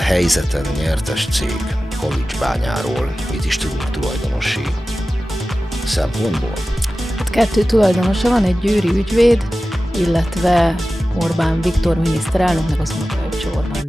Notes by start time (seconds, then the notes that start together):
Already playing: A3 E4
0.01 A3, kick, closed hi-hat, shekere
0.12 A1
0.22 A1 B3, closed hi-hat, shekere
0.33 A1, closed hi-hat, shekere
0.43 A4, kick, closed hi-hat, shekere
0.54 B1
0.65 A1 A3, closed hi-hat, shekere
0.75 A1, closed hi-hat, shekere
0.86 B3, kick, closed hi-hat, shekere
0.96 A2
1.07 A2 B4, closed hi-hat, shekere
1.18 A2, closed hi-hat, shekere
1.28 A3, kick, closed hi-hat, shekere
1.39 C2 A3
1.49 C2 E4, closed hi-hat, shekere
1.60 C2 A3, closed hi-hat, shekere
1.70 A3 G4, kick, closed hi-hat, shekere
1.81 A1
1.91 A1 B3, open hi-hat, shekere
2.02 A2, closed hi-hat, shekere
2.13 A4, kick, clap, closed hi-hat
2.23 A1
2.34 A1 A3, open hi-hat, shekere
2.44 G1, closed hi-hat, shekere
2.55 B3, kick, closed hi-hat, shekere
2.65 A2
2.76 A2 A4, open hi-hat, shekere
2.87 A2, closed hi-hat, shekere
2.97 A3, kick, clap, closed hi-hat, shekere
3.08 A1
3.18 A1 B3, open hi-hat, shekere
3.29 A1, closed hi-hat, shekere
3.39 A4, kick, closed hi-hat, shekere
3.50 A1, clap
3.60 A1 A3, open hi-hat, shekere
3.71 A1, closed hi-hat, shekere
3.82 B3, kick, clap, closed hi-hat
3.92 B1
4.03 A1 A4, open hi-hat, shekere
4.13 A1, open hi-hat, shekere
4.24 A3, kick, closed hi-hat, shekere
4.34 A2
4.45 A2 B3, open hi-hat, shekere
4.55 A2, closed hi-hat, shekere
4.66 A4, kick, clap, closed hi-hat, shekere
4.77 A1
4.87 A1 A3, open hi-hat, shekere
4.97 A1, closed hi-hat, shekere
5.08 B3, kick, closed hi-hat, shekere
5.19 A1
5.30 A1 A4, open hi-hat, shekere
5.40 A2, closed hi-hat, shekere
5.50 A3, kick, clap, closed hi-hat, shekere
5.61 A1
5.72 A1 B3, open hi-hat, shekere
5.82 G1, closed hi-hat, shekere
5.93 A4, kick, closed hi-hat, shekere
6.03 A2
6.13 A2 A3, open hi-hat, shekere
6.25 A2, closed hi-hat, shekere
6.35 B3, kick, clap, closed hi-hat, shekere
6.46 A1
6.56 A1 A4, open hi-hat, shekere
6.66 A1, closed hi-hat, shekere
6.77 A3, kick, closed hi-hat, shekere
6.88 A1, clap
6.98 A1 B3, open hi-hat, shekere
7.09 A1, closed hi-hat, shekere
7.20 A4, kick, clap, closed hi-hat, shekere
7.30 B1
7.41 A1 A3, open hi-hat, shekere
7.51 A1, open hi-hat, shekere
7.62 B3, kick, closed hi-hat, swell, shekere
7.73 A2
7.83 A2 B3, open hi-hat, shekere
7.94 A2 A3, closed hi-hat, shekere
8.04 B3, kick, clap, closed hi-hat
8.15 G1 A4, snare
8.25 G1 E4, snare, open hi-hat, shekere
8.36 G1, snare, closed hi-hat, shekere
8.46 A3 E4, kick, closed hi-hat, shekere
8.57 A1
8.68 A1 G3, open hi-hat, shekere
8.78 A2, closed hi-hat, shekere
8.89 A4, kick, clap, closed hi-hat, shekere
8.99 A1
9.09 A1 A3, open hi-hat, shekere
9.20 G1, closed hi-hat, shekere
9.31 G3, kick, closed hi-hat, shekere
9.42 A2
9.52 A2 A4, open hi-hat, shekere
9.63 A2, closed hi-hat, shekere
9.73 A3, kick, clap, closed hi-hat, shekere
9.84 A1
9.94 A1 G3, open hi-hat, shekere
10.05 A1, closed hi-hat, shekere
10.15 A4, kick, closed hi-hat, shekere
10.26 A1, clap
10.36 A1 A3, open hi-hat, shekere
10.47 A1, closed hi-hat, shekere
10.57 G3, kick, clap, closed hi-hat, shekere
10.68 B1
10.79 A1 A4, open hi-hat, shekere
10.89 A1, open hi-hat, shekere
11.00 A3, kick, closed hi-hat, shekere
11.11 A2
11.21 A2 G3, open hi-hat, shekere
11.32 A2, closed hi-hat, shekere
11.42 A4, kick, clap, closed hi-hat, shekere
11.53 A1
11.63 A1 A3, open hi-hat, shekere
11.74 A1, closed hi-hat, shekere
11.85 G3, kick, closed hi-hat, shekere
11.95 A1
12.05 A1 A4, open hi-hat, shekere
12.16 A2, closed hi-hat, shekere
12.27 A3, kick, clap, closed hi-hat
12.37 A1
12.48 A1 G3, open hi-hat, shekere
12.58 G1, closed hi-hat, shekere
12.69 A4, kick, closed hi-hat, shekere
12.80 A2
12.90 A2 A3, open hi-hat, shekere
13.01 A2, closed hi-hat, shekere
13.11 G3, kick, clap, closed hi-hat, shekere
13.22 A1
13.32 A1 A4, open hi-hat, shekere
13.43 A1, closed hi-hat, shekere
13.53 A3, kick, closed hi-hat, shekere
13.64 A1, clap
13.75 A1 G3, open hi-hat, shekere